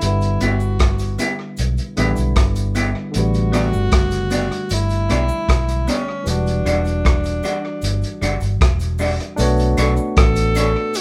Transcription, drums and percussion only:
0.01 closed hi-hat, cabasa
0.22 closed hi-hat
0.41 closed hi-hat, cabasa
0.60 cabasa
0.79 kick, cross-stick, closed hi-hat
0.98 closed hi-hat, cabasa
1.19 closed hi-hat, cabasa
1.57 closed hi-hat, cabasa
1.78 closed hi-hat
1.97 closed hi-hat, cabasa
2.16 closed hi-hat, cabasa
2.36 kick, cross-stick, closed hi-hat
2.55 closed hi-hat, cabasa
2.75 closed hi-hat, cabasa
3.14 closed hi-hat, cabasa
3.35 closed hi-hat
3.53 cross-stick, closed hi-hat, cabasa
3.73 cabasa
3.92 kick, cross-stick, closed hi-hat
4.10 closed hi-hat, cabasa
4.30 closed hi-hat, cabasa
4.52 closed hi-hat
4.69 closed hi-hat, cabasa
4.90 closed hi-hat
5.09 cross-stick, closed hi-hat, cabasa
5.29 cabasa
5.49 kick, cross-stick, closed hi-hat
5.69 closed hi-hat, cabasa
5.87 closed hi-hat, cabasa
6.26 closed hi-hat, cabasa
6.47 closed hi-hat
6.66 closed hi-hat, cabasa
6.86 closed hi-hat, cabasa
7.05 kick, cross-stick, closed hi-hat
7.24 closed hi-hat, cabasa
7.43 closed hi-hat, cabasa
7.82 closed hi-hat, cabasa
8.04 closed hi-hat
8.22 closed hi-hat, cabasa
8.40 closed hi-hat, cabasa
8.61 kick, cross-stick, closed hi-hat
8.80 closed hi-hat, cabasa
8.98 open hi-hat, cabasa
9.20 closed hi-hat
9.37 closed hi-hat, cabasa
9.60 closed hi-hat
9.77 closed hi-hat, cabasa
9.97 cabasa
10.17 kick, cross-stick, closed hi-hat
10.36 closed hi-hat, cabasa
10.55 closed hi-hat, cabasa
10.94 closed hi-hat, cabasa

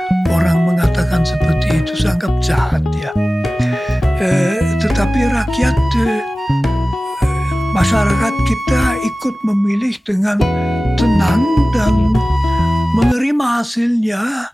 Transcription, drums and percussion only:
0.25 cajon slap
0.55 cajon slap
0.84 cajon bass
1.13 cajon slap
1.41 cajon bass
1.70 cajon slap
2.00 cajon slap
2.29 cajon slap
2.57 cajon bass, cajon slap
2.87 cajon slap
3.16 cajon slap
3.45 cajon slap
3.74 cajon slap
4.03 cajon bass
4.33 cajon slap
4.61 cajon slap
4.90 cajon slap
5.19 cajon slap
5.48 cajon slap
5.77 cajon bass
6.06 cajon slap
6.35 cajon slap
6.64 cajon slap
6.93 cajon slap
7.22 cajon bass
7.51 cajon slap
7.80 cajon bass
8.10 cajon slap
8.39 cajon slap
8.68 cajon slap
8.82 cajon bass, cajon slap
10.41 cajon bass
10.71 cajon slap
11.00 cajon slap
11.28 cajon slap
11.57 cajon bass
11.86 cajon slap
12.15 cajon bass
12.73 cajon slap
13.02 cajon slap

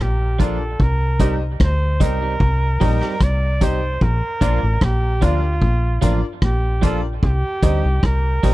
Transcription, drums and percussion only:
0.40 kick, closed hi-hat
0.80 kick
1.20 kick, closed hi-hat
1.60 kick, cross-stick
2.00 kick, closed hi-hat
2.40 kick
2.81 kick, open hi-hat
3.01 cross-stick
3.21 kick, cross-stick, hi-hat pedal
3.61 kick, closed hi-hat
4.01 kick
4.41 kick, closed hi-hat
4.81 kick, cross-stick
5.22 kick, closed hi-hat
5.62 kick
6.02 kick, closed hi-hat
6.42 kick, cross-stick
6.83 kick, closed hi-hat
7.23 kick
7.63 kick, closed hi-hat
8.03 kick, cross-stick
8.43 kick, open hi-hat

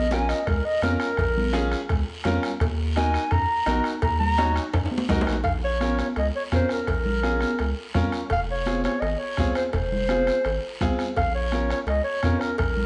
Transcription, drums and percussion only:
0.11 bombo rim, cowbell, high conga, short guiro
0.29 bombo rim, short guiro
0.47 bombo low, bombo rim, cowbell, high conga, long guiro
0.82 bombo rim, cowbell, high conga, low timbale, short guiro
1.00 bombo rim, short guiro
1.17 bombo low, bombo rim, cowbell, high conga, long guiro
1.38 high conga, low conga
1.53 bombo rim, cowbell, high conga, short guiro
1.72 bombo rim, short guiro
1.89 bombo low, bombo rim, cowbell, high conga, long guiro
2.24 bombo rim, cowbell, high conga, low conga, low timbale, short guiro
2.43 bombo rim, short guiro
2.60 bombo low, bombo rim, cowbell, high conga, long guiro
2.96 bombo rim, cowbell, high conga, short guiro
3.14 bombo rim, short guiro
3.31 bombo low, bombo rim, cowbell, high conga, long guiro
3.66 bombo rim, cowbell, high conga, short guiro
3.84 bombo rim, short guiro
4.02 bombo low, bombo rim, cowbell, long guiro
4.20 low conga
4.37 bombo rim, cowbell, high conga, short guiro
4.56 bombo rim, short guiro
4.74 bombo low, bombo rim, cowbell, high conga, high timbale, long guiro
4.86 high timbale
4.91 high conga
4.98 low timbale
5.09 bombo low, bombo rim, cowbell, high conga, low conga, low timbale, short guiro
5.21 low timbale
5.27 bombo rim, short guiro
5.32 low timbale
5.44 bombo low, bombo rim, cowbell, long guiro
5.81 bombo rim, high conga, short guiro
5.99 bombo rim, high conga, short guiro
6.16 bombo rim, cowbell, long guiro
6.52 bombo low, bombo rim, high conga, short guiro
6.69 bombo rim, short guiro
6.87 bombo low, bombo rim, cowbell, long guiro
7.06 low conga
7.23 bombo rim, high conga, short guiro
7.41 bombo rim, high conga, short guiro
7.59 bombo rim, cowbell, long guiro
7.94 bombo low, bombo rim, high conga, low conga, short guiro
8.12 bombo rim, short guiro
8.30 bombo low, bombo rim, cowbell, long guiro
8.66 bombo rim, high conga, short guiro
8.84 bombo rim, high conga, short guiro
9.02 bombo rim, cowbell, long guiro
9.37 bombo low, bombo rim, high conga, low timbale, short guiro
9.55 bombo rim, short guiro
9.73 bombo low, bombo rim, cowbell, long guiro
9.92 low conga
10.09 bombo rim, high conga, short guiro
10.27 bombo rim, short guiro
10.45 bombo rim, cowbell, long guiro
10.81 bombo low, bombo rim, high conga, low conga, low timbale, short guiro
10.99 bombo rim, short guiro
11.16 bombo low, bombo rim, cowbell, long guiro
11.52 bombo rim, high conga, short guiro
11.70 bombo rim, short guiro
11.87 bombo rim, cowbell, long guiro
12.23 bombo low, bombo rim, high conga, short guiro
12.41 bombo rim, short guiro
12.58 bombo low, bombo rim, cowbell, long guiro
12.77 low conga

